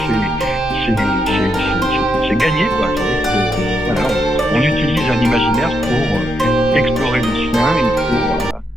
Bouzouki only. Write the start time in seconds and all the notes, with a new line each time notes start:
0.00 A#4
0.41 C5
0.97 A#4
1.26 A4
1.54 A#4
1.82 C5
2.40 C5
2.97 D5
3.24 F#5
3.52 D5
3.96 C5
4.05 A#4
4.09 C5
4.39 D5
4.97 C5
5.25 A#4
5.54 C5
5.83 D5
6.40 C5
6.96 D5
7.23 D#5
7.54 C5
7.97 A#4
8.40 D5